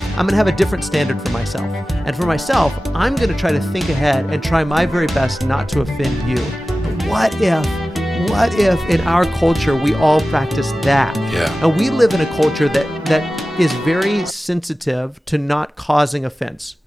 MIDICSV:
0, 0, Header, 1, 10, 480
1, 0, Start_track
1, 0, Tempo, 638298
1, 1425, Time_signature, 4, 2, 24, 8
1, 10759, End_track
2, 0, Start_track
2, 0, Title_t, "FM electric piano"
2, 0, Program_c, 0, 5
2, 5264, Note_on_c, 0, 79, 94
2, 5888, Note_off_c, 0, 79, 0
2, 5985, Note_on_c, 0, 78, 92
2, 6849, Note_off_c, 0, 78, 0
2, 6943, Note_on_c, 0, 79, 89
2, 9008, Note_off_c, 0, 79, 0
2, 9105, Note_on_c, 0, 79, 93
2, 9729, Note_off_c, 0, 79, 0
2, 9824, Note_on_c, 0, 78, 90
2, 10689, Note_off_c, 0, 78, 0
2, 10759, End_track
3, 0, Start_track
3, 0, Title_t, "Analog synth pad"
3, 0, Program_c, 1, 89
3, 0, Note_on_c, 1, 55, 87
3, 0, Note_on_c, 1, 62, 76
3, 0, Note_on_c, 1, 69, 94
3, 0, Note_on_c, 1, 71, 77
3, 0, Note_on_c, 1, 78, 74
3, 1394, Note_off_c, 1, 71, 0
3, 1425, Note_on_c, 1, 64, 76
3, 3314, Note_off_c, 1, 55, 0
3, 3314, Note_off_c, 1, 62, 0
3, 3314, Note_off_c, 1, 78, 0
3, 3345, Note_on_c, 1, 55, 82
3, 3345, Note_on_c, 1, 71, 71
3, 3345, Note_on_c, 1, 72, 90
3, 4276, Note_off_c, 1, 64, 0
3, 4295, Note_off_c, 1, 55, 0
3, 4295, Note_off_c, 1, 71, 0
3, 4295, Note_off_c, 1, 72, 0
3, 4302, Note_on_c, 1, 66, 77
3, 4304, Note_on_c, 1, 50, 85
3, 4304, Note_on_c, 1, 62, 75
3, 4304, Note_on_c, 1, 81, 92
3, 5236, Note_off_c, 1, 69, 0
3, 5254, Note_off_c, 1, 66, 0
3, 5255, Note_off_c, 1, 50, 0
3, 5255, Note_off_c, 1, 62, 0
3, 5255, Note_off_c, 1, 81, 0
3, 5266, Note_on_c, 1, 71, 75
3, 5266, Note_on_c, 1, 83, 95
3, 5267, Note_on_c, 1, 55, 84
3, 5267, Note_on_c, 1, 76, 75
3, 7166, Note_off_c, 1, 71, 0
3, 7166, Note_off_c, 1, 83, 0
3, 7167, Note_off_c, 1, 55, 0
3, 7182, Note_on_c, 1, 55, 82
3, 7183, Note_on_c, 1, 81, 90
3, 7184, Note_on_c, 1, 73, 78
3, 9085, Note_off_c, 1, 73, 0
3, 9085, Note_off_c, 1, 81, 0
3, 9105, Note_on_c, 1, 71, 79
3, 9106, Note_on_c, 1, 83, 91
3, 10759, Note_off_c, 1, 55, 0
3, 10759, Note_off_c, 1, 71, 0
3, 10759, Note_off_c, 1, 76, 0
3, 10759, Note_off_c, 1, 83, 0
3, 10759, End_track
4, 0, Start_track
4, 0, Title_t, "Lead electric guitar"
4, 0, Program_c, 2, 29
4, 5266, Note_on_c, 2, 67, 92
4, 5889, Note_off_c, 2, 67, 0
4, 5985, Note_on_c, 2, 66, 93
4, 6849, Note_off_c, 2, 66, 0
4, 6944, Note_on_c, 2, 67, 91
4, 9009, Note_off_c, 2, 67, 0
4, 9105, Note_on_c, 2, 67, 96
4, 9729, Note_off_c, 2, 67, 0
4, 9823, Note_on_c, 2, 66, 96
4, 10688, Note_off_c, 2, 66, 0
4, 10759, End_track
5, 0, Start_track
5, 0, Title_t, "Tine electric piano"
5, 0, Program_c, 3, 4
5, 5265, Note_on_c, 3, 55, 86
5, 5265, Note_on_c, 3, 59, 82
5, 5265, Note_on_c, 3, 64, 80
5, 5265, Note_on_c, 3, 67, 94
5, 5956, Note_off_c, 3, 55, 0
5, 5956, Note_off_c, 3, 59, 0
5, 5956, Note_off_c, 3, 64, 0
5, 5956, Note_off_c, 3, 67, 0
5, 5984, Note_on_c, 3, 59, 70
5, 5984, Note_on_c, 3, 64, 69
5, 5985, Note_on_c, 3, 55, 75
5, 5985, Note_on_c, 3, 69, 85
5, 7156, Note_off_c, 3, 55, 0
5, 7156, Note_off_c, 3, 59, 0
5, 7156, Note_off_c, 3, 64, 0
5, 7156, Note_off_c, 3, 69, 0
5, 7185, Note_on_c, 3, 45, 93
5, 7185, Note_on_c, 3, 57, 80
5, 7185, Note_on_c, 3, 61, 81
5, 7185, Note_on_c, 3, 64, 79
5, 7185, Note_on_c, 3, 67, 97
5, 7876, Note_off_c, 3, 45, 0
5, 7876, Note_off_c, 3, 57, 0
5, 7876, Note_off_c, 3, 61, 0
5, 7876, Note_off_c, 3, 64, 0
5, 7876, Note_off_c, 3, 67, 0
5, 7904, Note_on_c, 3, 45, 75
5, 7904, Note_on_c, 3, 57, 69
5, 7904, Note_on_c, 3, 61, 70
5, 7904, Note_on_c, 3, 64, 69
5, 7904, Note_on_c, 3, 69, 85
5, 9076, Note_off_c, 3, 45, 0
5, 9076, Note_off_c, 3, 57, 0
5, 9076, Note_off_c, 3, 61, 0
5, 9076, Note_off_c, 3, 64, 0
5, 9076, Note_off_c, 3, 69, 0
5, 9104, Note_on_c, 3, 55, 92
5, 9104, Note_on_c, 3, 59, 82
5, 9104, Note_on_c, 3, 67, 98
5, 9105, Note_on_c, 3, 64, 85
5, 9796, Note_off_c, 3, 55, 0
5, 9796, Note_off_c, 3, 59, 0
5, 9796, Note_off_c, 3, 64, 0
5, 9796, Note_off_c, 3, 67, 0
5, 9824, Note_on_c, 3, 59, 69
5, 9825, Note_on_c, 3, 55, 76
5, 9825, Note_on_c, 3, 64, 74
5, 9825, Note_on_c, 3, 69, 89
5, 10759, Note_off_c, 3, 55, 0
5, 10759, Note_off_c, 3, 59, 0
5, 10759, Note_off_c, 3, 64, 0
5, 10759, Note_off_c, 3, 69, 0
5, 10759, End_track
6, 0, Start_track
6, 0, Title_t, "Clean electric guitar"
6, 0, Program_c, 4, 27
6, 104, Note_on_c, 4, 67, 73
6, 165, Note_off_c, 4, 67, 0
6, 345, Note_on_c, 4, 55, 97
6, 381, Note_off_c, 4, 55, 0
6, 464, Note_on_c, 4, 62, 84
6, 500, Note_off_c, 4, 62, 0
6, 585, Note_on_c, 4, 67, 74
6, 645, Note_off_c, 4, 67, 0
6, 704, Note_on_c, 4, 55, 75
6, 764, Note_off_c, 4, 55, 0
6, 944, Note_on_c, 4, 62, 81
6, 980, Note_off_c, 4, 62, 0
6, 1063, Note_on_c, 4, 67, 75
6, 1124, Note_off_c, 4, 67, 0
6, 1185, Note_on_c, 4, 55, 73
6, 1245, Note_off_c, 4, 55, 0
6, 1306, Note_on_c, 4, 55, 100
6, 1341, Note_off_c, 4, 55, 0
6, 1426, Note_on_c, 4, 50, 99
6, 1515, Note_off_c, 4, 50, 0
6, 1665, Note_on_c, 4, 50, 75
6, 1725, Note_off_c, 4, 50, 0
6, 1784, Note_on_c, 4, 50, 77
6, 1821, Note_off_c, 4, 50, 0
6, 1906, Note_on_c, 4, 57, 82
6, 1941, Note_off_c, 4, 57, 0
6, 2024, Note_on_c, 4, 62, 73
6, 2084, Note_off_c, 4, 62, 0
6, 2264, Note_on_c, 4, 50, 92
6, 2300, Note_off_c, 4, 50, 0
6, 2384, Note_on_c, 4, 57, 80
6, 2421, Note_off_c, 4, 57, 0
6, 2504, Note_on_c, 4, 62, 74
6, 2564, Note_off_c, 4, 62, 0
6, 2625, Note_on_c, 4, 50, 74
6, 2685, Note_off_c, 4, 50, 0
6, 2863, Note_on_c, 4, 57, 83
6, 2900, Note_off_c, 4, 57, 0
6, 2984, Note_on_c, 4, 62, 78
6, 3044, Note_off_c, 4, 62, 0
6, 3104, Note_on_c, 4, 50, 74
6, 3164, Note_off_c, 4, 50, 0
6, 3225, Note_on_c, 4, 50, 103
6, 3261, Note_off_c, 4, 50, 0
6, 3345, Note_on_c, 4, 57, 97
6, 3435, Note_off_c, 4, 57, 0
6, 3584, Note_on_c, 4, 57, 74
6, 3644, Note_off_c, 4, 57, 0
6, 3705, Note_on_c, 4, 57, 77
6, 3741, Note_off_c, 4, 57, 0
6, 3824, Note_on_c, 4, 64, 81
6, 3860, Note_off_c, 4, 64, 0
6, 3946, Note_on_c, 4, 69, 70
6, 4005, Note_off_c, 4, 69, 0
6, 4185, Note_on_c, 4, 57, 97
6, 4221, Note_off_c, 4, 57, 0
6, 4306, Note_on_c, 4, 57, 80
6, 4341, Note_off_c, 4, 57, 0
6, 4425, Note_on_c, 4, 62, 74
6, 4485, Note_off_c, 4, 62, 0
6, 4546, Note_on_c, 4, 50, 76
6, 4606, Note_off_c, 4, 50, 0
6, 4787, Note_on_c, 4, 57, 86
6, 4822, Note_off_c, 4, 57, 0
6, 4906, Note_on_c, 4, 62, 76
6, 4966, Note_off_c, 4, 62, 0
6, 5025, Note_on_c, 4, 50, 73
6, 5085, Note_off_c, 4, 50, 0
6, 5145, Note_on_c, 4, 50, 103
6, 5181, Note_off_c, 4, 50, 0
6, 10759, End_track
7, 0, Start_track
7, 0, Title_t, "Synth arpeggio sound"
7, 0, Program_c, 5, 84
7, 0, Note_on_c, 5, 54, 74
7, 111, Note_off_c, 5, 54, 0
7, 225, Note_on_c, 5, 62, 101
7, 453, Note_off_c, 5, 62, 0
7, 464, Note_on_c, 5, 54, 104
7, 590, Note_off_c, 5, 54, 0
7, 704, Note_on_c, 5, 59, 81
7, 914, Note_off_c, 5, 59, 0
7, 943, Note_on_c, 5, 54, 79
7, 1070, Note_off_c, 5, 54, 0
7, 1185, Note_on_c, 5, 62, 100
7, 1413, Note_off_c, 5, 62, 0
7, 1424, Note_on_c, 5, 52, 98
7, 1550, Note_off_c, 5, 52, 0
7, 1664, Note_on_c, 5, 57, 74
7, 1874, Note_off_c, 5, 57, 0
7, 1904, Note_on_c, 5, 52, 76
7, 2030, Note_off_c, 5, 52, 0
7, 2144, Note_on_c, 5, 62, 101
7, 2373, Note_off_c, 5, 62, 0
7, 2384, Note_on_c, 5, 52, 100
7, 2510, Note_off_c, 5, 52, 0
7, 2625, Note_on_c, 5, 57, 79
7, 2835, Note_off_c, 5, 57, 0
7, 2865, Note_on_c, 5, 52, 82
7, 2991, Note_off_c, 5, 52, 0
7, 3106, Note_on_c, 5, 62, 104
7, 3333, Note_off_c, 5, 62, 0
7, 3345, Note_on_c, 5, 52, 100
7, 3471, Note_off_c, 5, 52, 0
7, 3586, Note_on_c, 5, 59, 78
7, 3795, Note_off_c, 5, 59, 0
7, 3825, Note_on_c, 5, 52, 76
7, 3951, Note_off_c, 5, 52, 0
7, 4066, Note_on_c, 5, 60, 102
7, 4293, Note_off_c, 5, 60, 0
7, 4306, Note_on_c, 5, 54, 105
7, 4431, Note_off_c, 5, 54, 0
7, 4546, Note_on_c, 5, 62, 76
7, 4755, Note_off_c, 5, 62, 0
7, 4786, Note_on_c, 5, 54, 78
7, 4911, Note_off_c, 5, 54, 0
7, 5026, Note_on_c, 5, 66, 103
7, 5253, Note_off_c, 5, 66, 0
7, 5265, Note_on_c, 5, 52, 102
7, 5391, Note_off_c, 5, 52, 0
7, 5506, Note_on_c, 5, 59, 77
7, 5715, Note_off_c, 5, 59, 0
7, 5747, Note_on_c, 5, 52, 76
7, 5872, Note_off_c, 5, 52, 0
7, 5985, Note_on_c, 5, 64, 99
7, 6213, Note_off_c, 5, 64, 0
7, 6225, Note_on_c, 5, 52, 99
7, 6351, Note_off_c, 5, 52, 0
7, 6465, Note_on_c, 5, 59, 77
7, 6675, Note_off_c, 5, 59, 0
7, 6705, Note_on_c, 5, 52, 78
7, 6831, Note_off_c, 5, 52, 0
7, 6944, Note_on_c, 5, 64, 97
7, 7173, Note_off_c, 5, 64, 0
7, 7185, Note_on_c, 5, 52, 100
7, 7311, Note_off_c, 5, 52, 0
7, 7425, Note_on_c, 5, 57, 73
7, 7635, Note_off_c, 5, 57, 0
7, 7665, Note_on_c, 5, 52, 74
7, 7791, Note_off_c, 5, 52, 0
7, 7904, Note_on_c, 5, 61, 106
7, 8133, Note_off_c, 5, 61, 0
7, 8145, Note_on_c, 5, 52, 107
7, 8271, Note_off_c, 5, 52, 0
7, 8386, Note_on_c, 5, 57, 79
7, 8595, Note_off_c, 5, 57, 0
7, 8625, Note_on_c, 5, 52, 78
7, 8751, Note_off_c, 5, 52, 0
7, 8864, Note_on_c, 5, 61, 98
7, 9092, Note_off_c, 5, 61, 0
7, 9105, Note_on_c, 5, 52, 103
7, 9231, Note_off_c, 5, 52, 0
7, 9345, Note_on_c, 5, 59, 73
7, 9555, Note_off_c, 5, 59, 0
7, 9585, Note_on_c, 5, 52, 78
7, 9711, Note_off_c, 5, 52, 0
7, 9825, Note_on_c, 5, 64, 99
7, 10053, Note_off_c, 5, 64, 0
7, 10066, Note_on_c, 5, 52, 103
7, 10191, Note_off_c, 5, 52, 0
7, 10305, Note_on_c, 5, 59, 81
7, 10515, Note_off_c, 5, 59, 0
7, 10546, Note_on_c, 5, 52, 77
7, 10671, Note_off_c, 5, 52, 0
7, 10759, End_track
8, 0, Start_track
8, 0, Title_t, "Analog synth bass"
8, 0, Program_c, 6, 38
8, 0, Note_on_c, 6, 31, 83
8, 173, Note_off_c, 6, 31, 0
8, 225, Note_on_c, 6, 31, 99
8, 414, Note_off_c, 6, 31, 0
8, 465, Note_on_c, 6, 31, 88
8, 654, Note_off_c, 6, 31, 0
8, 705, Note_on_c, 6, 43, 92
8, 894, Note_off_c, 6, 43, 0
8, 945, Note_on_c, 6, 31, 100
8, 1133, Note_off_c, 6, 31, 0
8, 1185, Note_on_c, 6, 43, 85
8, 1374, Note_off_c, 6, 43, 0
8, 1424, Note_on_c, 6, 31, 97
8, 1519, Note_off_c, 6, 31, 0
8, 1665, Note_on_c, 6, 31, 81
8, 1759, Note_off_c, 6, 31, 0
8, 1904, Note_on_c, 6, 31, 81
8, 2093, Note_off_c, 6, 31, 0
8, 2144, Note_on_c, 6, 31, 98
8, 2333, Note_off_c, 6, 31, 0
8, 2385, Note_on_c, 6, 31, 89
8, 2574, Note_off_c, 6, 31, 0
8, 2622, Note_on_c, 6, 43, 92
8, 2812, Note_off_c, 6, 43, 0
8, 2865, Note_on_c, 6, 31, 103
8, 3054, Note_off_c, 6, 31, 0
8, 3105, Note_on_c, 6, 43, 90
8, 3294, Note_off_c, 6, 43, 0
8, 3345, Note_on_c, 6, 31, 96
8, 3439, Note_off_c, 6, 31, 0
8, 3586, Note_on_c, 6, 31, 82
8, 3680, Note_off_c, 6, 31, 0
8, 3825, Note_on_c, 6, 31, 78
8, 4014, Note_off_c, 6, 31, 0
8, 4067, Note_on_c, 6, 31, 97
8, 4255, Note_off_c, 6, 31, 0
8, 4305, Note_on_c, 6, 38, 90
8, 4493, Note_off_c, 6, 38, 0
8, 4546, Note_on_c, 6, 26, 92
8, 4734, Note_off_c, 6, 26, 0
8, 4785, Note_on_c, 6, 38, 85
8, 4879, Note_off_c, 6, 38, 0
8, 5027, Note_on_c, 6, 33, 86
8, 5215, Note_off_c, 6, 33, 0
8, 5265, Note_on_c, 6, 40, 96
8, 5359, Note_off_c, 6, 40, 0
8, 5505, Note_on_c, 6, 40, 80
8, 5599, Note_off_c, 6, 40, 0
8, 5745, Note_on_c, 6, 40, 80
8, 5934, Note_off_c, 6, 40, 0
8, 5986, Note_on_c, 6, 40, 96
8, 6174, Note_off_c, 6, 40, 0
8, 6224, Note_on_c, 6, 40, 91
8, 6413, Note_off_c, 6, 40, 0
8, 6466, Note_on_c, 6, 28, 96
8, 6654, Note_off_c, 6, 28, 0
8, 6705, Note_on_c, 6, 40, 102
8, 6893, Note_off_c, 6, 40, 0
8, 6944, Note_on_c, 6, 28, 89
8, 7133, Note_off_c, 6, 28, 0
8, 7185, Note_on_c, 6, 33, 102
8, 7279, Note_off_c, 6, 33, 0
8, 7425, Note_on_c, 6, 33, 82
8, 7519, Note_off_c, 6, 33, 0
8, 7665, Note_on_c, 6, 33, 81
8, 7854, Note_off_c, 6, 33, 0
8, 7904, Note_on_c, 6, 33, 99
8, 8093, Note_off_c, 6, 33, 0
8, 8144, Note_on_c, 6, 33, 88
8, 8333, Note_off_c, 6, 33, 0
8, 8386, Note_on_c, 6, 45, 93
8, 8574, Note_off_c, 6, 45, 0
8, 8624, Note_on_c, 6, 33, 105
8, 8813, Note_off_c, 6, 33, 0
8, 8865, Note_on_c, 6, 45, 88
8, 9054, Note_off_c, 6, 45, 0
8, 9104, Note_on_c, 6, 40, 99
8, 9199, Note_off_c, 6, 40, 0
8, 9344, Note_on_c, 6, 40, 79
8, 9439, Note_off_c, 6, 40, 0
8, 9585, Note_on_c, 6, 40, 78
8, 9774, Note_off_c, 6, 40, 0
8, 9826, Note_on_c, 6, 40, 96
8, 10014, Note_off_c, 6, 40, 0
8, 10064, Note_on_c, 6, 40, 89
8, 10253, Note_off_c, 6, 40, 0
8, 10307, Note_on_c, 6, 28, 95
8, 10495, Note_off_c, 6, 28, 0
8, 10545, Note_on_c, 6, 40, 108
8, 10733, Note_off_c, 6, 40, 0
8, 10759, End_track
9, 0, Start_track
9, 0, Title_t, "Riser"
9, 0, Program_c, 7, 103
9, 5264, Note_on_c, 7, 60, 78
9, 10759, Note_off_c, 7, 60, 0
9, 10759, End_track
10, 0, Start_track
10, 0, Title_t, "Drums"
10, 225, Note_on_c, 9, 42, 62
10, 300, Note_off_c, 9, 42, 0
10, 465, Note_on_c, 9, 36, 114
10, 465, Note_on_c, 9, 42, 88
10, 540, Note_off_c, 9, 36, 0
10, 541, Note_off_c, 9, 42, 0
10, 705, Note_on_c, 9, 38, 56
10, 705, Note_on_c, 9, 42, 60
10, 780, Note_off_c, 9, 38, 0
10, 780, Note_off_c, 9, 42, 0
10, 945, Note_on_c, 9, 36, 111
10, 946, Note_on_c, 9, 38, 116
10, 946, Note_on_c, 9, 42, 91
10, 1020, Note_off_c, 9, 36, 0
10, 1021, Note_off_c, 9, 38, 0
10, 1021, Note_off_c, 9, 42, 0
10, 1186, Note_on_c, 9, 42, 59
10, 1261, Note_off_c, 9, 42, 0
10, 1425, Note_on_c, 9, 36, 113
10, 1426, Note_on_c, 9, 42, 90
10, 1500, Note_off_c, 9, 36, 0
10, 1501, Note_off_c, 9, 42, 0
10, 1666, Note_on_c, 9, 42, 63
10, 1741, Note_off_c, 9, 42, 0
10, 1905, Note_on_c, 9, 36, 109
10, 1905, Note_on_c, 9, 38, 109
10, 1905, Note_on_c, 9, 42, 85
10, 1980, Note_off_c, 9, 36, 0
10, 1980, Note_off_c, 9, 38, 0
10, 1980, Note_off_c, 9, 42, 0
10, 2145, Note_on_c, 9, 42, 65
10, 2221, Note_off_c, 9, 42, 0
10, 2385, Note_on_c, 9, 36, 114
10, 2386, Note_on_c, 9, 38, 59
10, 2386, Note_on_c, 9, 42, 86
10, 2460, Note_off_c, 9, 36, 0
10, 2461, Note_off_c, 9, 38, 0
10, 2461, Note_off_c, 9, 42, 0
10, 2626, Note_on_c, 9, 42, 63
10, 2701, Note_off_c, 9, 42, 0
10, 2865, Note_on_c, 9, 36, 109
10, 2865, Note_on_c, 9, 38, 113
10, 2865, Note_on_c, 9, 42, 89
10, 2940, Note_off_c, 9, 36, 0
10, 2941, Note_off_c, 9, 38, 0
10, 2941, Note_off_c, 9, 42, 0
10, 3106, Note_on_c, 9, 42, 63
10, 3181, Note_off_c, 9, 42, 0
10, 3345, Note_on_c, 9, 36, 114
10, 3345, Note_on_c, 9, 42, 98
10, 3420, Note_off_c, 9, 36, 0
10, 3420, Note_off_c, 9, 42, 0
10, 3586, Note_on_c, 9, 42, 66
10, 3661, Note_off_c, 9, 42, 0
10, 3825, Note_on_c, 9, 36, 116
10, 3825, Note_on_c, 9, 38, 108
10, 3825, Note_on_c, 9, 42, 92
10, 3900, Note_off_c, 9, 36, 0
10, 3900, Note_off_c, 9, 38, 0
10, 3900, Note_off_c, 9, 42, 0
10, 4066, Note_on_c, 9, 42, 65
10, 4141, Note_off_c, 9, 42, 0
10, 4305, Note_on_c, 9, 36, 114
10, 4305, Note_on_c, 9, 42, 94
10, 4305, Note_on_c, 9, 48, 63
10, 4380, Note_off_c, 9, 36, 0
10, 4380, Note_off_c, 9, 42, 0
10, 4380, Note_off_c, 9, 48, 0
10, 4425, Note_on_c, 9, 48, 57
10, 4500, Note_off_c, 9, 48, 0
10, 4545, Note_on_c, 9, 38, 56
10, 4545, Note_on_c, 9, 42, 63
10, 4545, Note_on_c, 9, 48, 70
10, 4620, Note_off_c, 9, 38, 0
10, 4620, Note_off_c, 9, 42, 0
10, 4620, Note_off_c, 9, 48, 0
10, 4666, Note_on_c, 9, 47, 66
10, 4741, Note_off_c, 9, 47, 0
10, 4785, Note_on_c, 9, 36, 106
10, 4787, Note_on_c, 9, 38, 117
10, 4787, Note_on_c, 9, 42, 92
10, 4787, Note_on_c, 9, 47, 86
10, 4860, Note_off_c, 9, 36, 0
10, 4862, Note_off_c, 9, 38, 0
10, 4862, Note_off_c, 9, 42, 0
10, 4862, Note_off_c, 9, 47, 0
10, 5027, Note_on_c, 9, 42, 64
10, 5027, Note_on_c, 9, 45, 95
10, 5102, Note_off_c, 9, 42, 0
10, 5102, Note_off_c, 9, 45, 0
10, 5147, Note_on_c, 9, 45, 85
10, 5222, Note_off_c, 9, 45, 0
10, 5265, Note_on_c, 9, 36, 118
10, 5266, Note_on_c, 9, 38, 48
10, 5266, Note_on_c, 9, 42, 93
10, 5340, Note_off_c, 9, 36, 0
10, 5341, Note_off_c, 9, 38, 0
10, 5341, Note_off_c, 9, 42, 0
10, 5505, Note_on_c, 9, 42, 66
10, 5580, Note_off_c, 9, 42, 0
10, 5745, Note_on_c, 9, 36, 118
10, 5745, Note_on_c, 9, 38, 47
10, 5745, Note_on_c, 9, 42, 96
10, 5820, Note_off_c, 9, 36, 0
10, 5820, Note_off_c, 9, 38, 0
10, 5820, Note_off_c, 9, 42, 0
10, 5985, Note_on_c, 9, 42, 69
10, 6061, Note_off_c, 9, 42, 0
10, 6225, Note_on_c, 9, 36, 121
10, 6225, Note_on_c, 9, 38, 54
10, 6225, Note_on_c, 9, 42, 93
10, 6300, Note_off_c, 9, 36, 0
10, 6300, Note_off_c, 9, 38, 0
10, 6300, Note_off_c, 9, 42, 0
10, 6465, Note_on_c, 9, 42, 65
10, 6540, Note_off_c, 9, 42, 0
10, 6705, Note_on_c, 9, 36, 115
10, 6706, Note_on_c, 9, 38, 56
10, 6706, Note_on_c, 9, 42, 95
10, 6780, Note_off_c, 9, 36, 0
10, 6781, Note_off_c, 9, 38, 0
10, 6781, Note_off_c, 9, 42, 0
10, 6946, Note_on_c, 9, 42, 67
10, 7021, Note_off_c, 9, 42, 0
10, 7185, Note_on_c, 9, 36, 123
10, 7185, Note_on_c, 9, 38, 59
10, 7185, Note_on_c, 9, 42, 93
10, 7260, Note_off_c, 9, 36, 0
10, 7260, Note_off_c, 9, 38, 0
10, 7260, Note_off_c, 9, 42, 0
10, 7425, Note_on_c, 9, 42, 65
10, 7500, Note_off_c, 9, 42, 0
10, 7664, Note_on_c, 9, 36, 120
10, 7665, Note_on_c, 9, 38, 60
10, 7665, Note_on_c, 9, 42, 97
10, 7740, Note_off_c, 9, 36, 0
10, 7740, Note_off_c, 9, 38, 0
10, 7740, Note_off_c, 9, 42, 0
10, 7904, Note_on_c, 9, 42, 72
10, 7980, Note_off_c, 9, 42, 0
10, 8144, Note_on_c, 9, 36, 119
10, 8144, Note_on_c, 9, 38, 66
10, 8144, Note_on_c, 9, 42, 99
10, 8219, Note_off_c, 9, 38, 0
10, 8219, Note_off_c, 9, 42, 0
10, 8220, Note_off_c, 9, 36, 0
10, 8385, Note_on_c, 9, 42, 68
10, 8460, Note_off_c, 9, 42, 0
10, 8624, Note_on_c, 9, 36, 120
10, 8625, Note_on_c, 9, 38, 73
10, 8625, Note_on_c, 9, 42, 97
10, 8700, Note_off_c, 9, 36, 0
10, 8700, Note_off_c, 9, 38, 0
10, 8700, Note_off_c, 9, 42, 0
10, 8865, Note_on_c, 9, 42, 69
10, 8941, Note_off_c, 9, 42, 0
10, 9104, Note_on_c, 9, 38, 77
10, 9104, Note_on_c, 9, 42, 96
10, 9105, Note_on_c, 9, 36, 125
10, 9180, Note_off_c, 9, 36, 0
10, 9180, Note_off_c, 9, 38, 0
10, 9180, Note_off_c, 9, 42, 0
10, 9344, Note_on_c, 9, 38, 73
10, 9344, Note_on_c, 9, 42, 65
10, 9420, Note_off_c, 9, 38, 0
10, 9420, Note_off_c, 9, 42, 0
10, 9583, Note_on_c, 9, 38, 76
10, 9583, Note_on_c, 9, 42, 92
10, 9585, Note_on_c, 9, 36, 125
10, 9658, Note_off_c, 9, 38, 0
10, 9658, Note_off_c, 9, 42, 0
10, 9660, Note_off_c, 9, 36, 0
10, 9824, Note_on_c, 9, 38, 81
10, 9824, Note_on_c, 9, 42, 69
10, 9899, Note_off_c, 9, 38, 0
10, 9899, Note_off_c, 9, 42, 0
10, 10065, Note_on_c, 9, 36, 123
10, 10065, Note_on_c, 9, 38, 82
10, 10065, Note_on_c, 9, 42, 92
10, 10140, Note_off_c, 9, 36, 0
10, 10140, Note_off_c, 9, 38, 0
10, 10140, Note_off_c, 9, 42, 0
10, 10305, Note_on_c, 9, 38, 82
10, 10305, Note_on_c, 9, 42, 66
10, 10380, Note_off_c, 9, 38, 0
10, 10380, Note_off_c, 9, 42, 0
10, 10544, Note_on_c, 9, 38, 89
10, 10544, Note_on_c, 9, 42, 97
10, 10545, Note_on_c, 9, 36, 121
10, 10619, Note_off_c, 9, 38, 0
10, 10619, Note_off_c, 9, 42, 0
10, 10620, Note_off_c, 9, 36, 0
10, 10759, End_track
0, 0, End_of_file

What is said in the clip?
I'm going to have a different standard for myself. And for myself, I'm going to try to think ahead and try my very best not to offend you. What if, what if in our culture we all practice that? Yeah. And we live in a culture that that is very sensitive to not causing offense.